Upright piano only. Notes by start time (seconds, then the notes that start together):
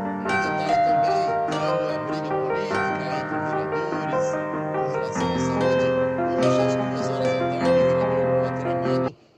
Already playing: G2 D3 G3 A#3 D4 A#4
0.05 D4
0.25 G2
0.45 D#3
0.66 D#4
0.87 D#3
1.07 G4
1.28 A#4
1.48 D#3
1.68 C5
1.89 D#4
2.09 D#3
2.31 G4
2.50 A#4
2.70 G2
2.90 D#3
3.12 D#4
3.32 D#3
3.52 G4
3.72 A#4
3.92 D#3
4.13 C5
4.33 D#4
4.54 D#3
4.74 G4
4.94 A#4
5.15 F2
5.35 C3
5.56 G#3
5.77 C3
5.97 C4
6.18 F4
6.38 C3
6.59 G#4
6.79 G#3
7.00 C3
7.20 C4
7.40 F4
7.61 F2
7.81 C3
8.01 G#3
8.23 C3
8.44 C4
8.65 F4
8.85 C3